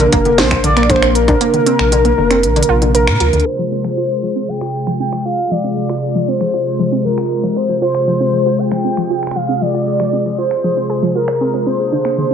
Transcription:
Already playing: analog synth pad C3 A#3 D4, soft synth lead A#4, synth texture A#4
0.00 closed hi-hat
0.12 sub bass F1, synth arpeggio sound A#3, kick, closed hi-hat
0.25 synth arpeggio sound D3, closed hi-hat
0.38 sub bass A#1, synth arpeggio sound C4, soft synth lead C5, snare, closed hi-hat
0.51 finger snap, kick, closed hi-hat
0.64 sub bass A#1, synth arpeggio sound D3, soft synth lead D5, closed hi-hat
0.77 synth arpeggio sound A#3, finger snap, closed hi-hat
0.83 finger snap
0.90 synth arpeggio sound D3, soft synth lead C5, finger snap, kick, closed hi-hat
0.96 finger snap
1.02 synth arpeggio sound C4, finger snap, closed hi-hat
1.15 soft synth lead A#4, closed hi-hat
1.28 synth arpeggio sound D3, kick, closed hi-hat
1.41 synth arpeggio sound A#3, closed hi-hat
1.54 synth arpeggio sound D3, closed hi-hat
1.66 synth arpeggio sound C4, closed hi-hat
1.79 sub bass A#1, finger snap
1.92 synth arpeggio sound D3, closed hi-hat
2.05 synth arpeggio sound A#3, closed hi-hat
2.18 sub bass F1, synth arpeggio sound D3
2.31 synth arpeggio sound C4, finger snap, closed hi-hat
2.43 sub bass A#1, closed hi-hat
2.56 synth arpeggio sound D3, closed hi-hat
2.63 closed hi-hat
2.69 sub bass A#1, synth arpeggio sound F4
2.82 synth arpeggio sound D3, closed hi-hat
2.95 synth arpeggio sound A#4, soft synth lead A#4, closed hi-hat
3.07 sub bass A#2, finger snap, closed hi-hat
3.20 sub bass D2, synth arpeggio sound F3, closed hi-hat
3.33 sub bass D2, synth arpeggio sound D3, closed hi-hat
3.40 closed hi-hat
3.46 analog synth pad C3 G#3 F4, synth texture G#4, soft synth lead C5, closed hi-hat
3.59 synth arpeggio sound F3
3.72 synth arpeggio sound C4, soft synth lead C5
3.84 synth arpeggio sound F3, finger snap
3.97 synth arpeggio sound F4
4.23 synth arpeggio sound F3
4.36 synth arpeggio sound C4
4.49 synth arpeggio sound F3, soft synth lead G5
4.61 synth arpeggio sound F4, finger snap
4.87 synth arpeggio sound F3, finger snap
5.00 synth arpeggio sound C4, soft synth lead G5
5.13 synth arpeggio sound F3, finger snap
5.25 synth arpeggio sound F4, soft synth lead F5
5.51 synth arpeggio sound F3, soft synth lead D5
5.64 synth arpeggio sound C4
5.77 synth arpeggio sound F3
5.89 synth arpeggio sound F4, finger snap
6.15 synth arpeggio sound F3
6.28 synth arpeggio sound C4, soft synth lead C5
6.41 synth arpeggio sound F3, finger snap
6.54 synth arpeggio sound F4
6.79 synth arpeggio sound F3
6.92 synth arpeggio sound C4
7.05 synth arpeggio sound F3, soft synth lead A#4
7.18 synth arpeggio sound F4, finger snap
7.43 synth arpeggio sound F3
7.56 synth arpeggio sound C4, soft synth lead C5
7.69 synth arpeggio sound F3
7.82 synth arpeggio sound F4, soft synth lead C5
7.95 finger snap
8.08 synth arpeggio sound F3
8.20 synth arpeggio sound C4
8.33 synth arpeggio sound F3
8.46 synth arpeggio sound F4
8.59 soft synth lead G5
8.72 synth arpeggio sound F3, finger snap
8.85 synth arpeggio sound C4
8.97 synth arpeggio sound F3, finger snap
9.10 synth arpeggio sound F4
9.23 finger snap
9.27 finger snap
9.31 finger snap
9.36 synth arpeggio sound F3, soft synth lead F5
9.49 synth arpeggio sound C4
9.61 synth arpeggio sound F3, soft synth lead D5
9.74 synth arpeggio sound F4
10.00 synth arpeggio sound F3, finger snap
10.13 synth arpeggio sound C4
10.26 synth arpeggio sound F3
10.38 synth arpeggio sound F4, soft synth lead C5
10.51 finger snap
10.64 synth arpeggio sound F3
10.77 synth arpeggio sound C4
10.90 synth arpeggio sound G#4
11.03 synth arpeggio sound F3
11.15 synth arpeggio sound F4, soft synth lead A#4
11.28 synth arpeggio sound C5, finger snap
11.41 synth arpeggio sound C4
11.54 synth arpeggio sound C4
11.66 analog synth pad C3 A#3 D4, synth arpeggio sound C4, soft synth lead C5
11.92 synth arpeggio sound D3, soft synth lead C5
12.05 synth arpeggio sound A#3, finger snap
12.18 synth arpeggio sound D3

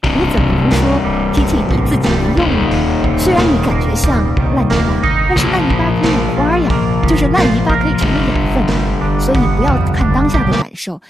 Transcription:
0.03 fingered electric bass C1, overdriven electric guitar C2 G2 C3, clean electric guitar C2, kick, open hi-hat
0.37 fingered electric bass C1, clean electric guitar G2, kick
0.70 fingered electric bass C2, clean electric guitar G2, snare, open hi-hat
1.04 fingered electric bass C1, clean electric guitar G3
1.37 fingered electric bass C1, clean electric guitar C3, kick, open hi-hat
1.71 fingered electric bass A1, clean electric guitar G2, kick
2.04 fingered electric bass C1, clean electric guitar G3, snare, open hi-hat
2.37 fingered electric bass D#1, overdriven electric guitar D#2 A#2 D#3, clean electric guitar D#2, kick
2.71 fingered electric bass D#1, clean electric guitar D#2, open hi-hat
3.04 fingered electric bass D#1, clean electric guitar A#2, kick
3.37 fingered electric bass D#1, clean electric guitar D#3, snare, open hi-hat
3.71 fingered electric bass D#1, clean electric guitar A#3
4.03 fingered electric bass D#1, clean electric guitar G3, kick, open hi-hat
4.37 fingered electric bass C2, clean electric guitar D#3, kick
4.70 fingered electric bass D#1, clean electric guitar A#3, snare, open hi-hat
5.03 fingered electric bass G1, clean electric guitar D#4, kick
5.36 fingered electric bass A#1, overdriven electric guitar A#2 F3 A#3, clean electric guitar A#2, kick, open hi-hat
5.70 fingered electric bass A#1, clean electric guitar F3, kick
6.03 fingered electric bass A#1, clean electric guitar F3, snare, open hi-hat
6.37 fingered electric bass A#1, clean electric guitar F4
6.70 fingered electric bass A#1, clean electric guitar A#3, kick, open hi-hat
7.03 fingered electric bass G1, clean electric guitar F3, kick
7.37 fingered electric bass A#1, clean electric guitar F4, snare, open hi-hat
7.70 fingered electric bass A#1, clean electric guitar A#4, kick
8.01 fingered electric bass G1, overdriven electric guitar G2 D3 G3, clean electric guitar G2, kick, open hi-hat
8.36 fingered electric bass G1, clean electric guitar D3, kick
8.68 fingered electric bass G1, clean electric guitar G3, snare, open hi-hat
9.01 fingered electric bass G1, clean electric guitar D4
9.35 fingered electric bass G1, clean electric guitar B3, kick, open hi-hat
9.67 fingered electric bass F2, clean electric guitar G3, kick
10.01 fingered electric bass G1, clean electric guitar D4, kick
10.34 fingered electric bass B1, clean electric guitar G4, kick
10.51 snare

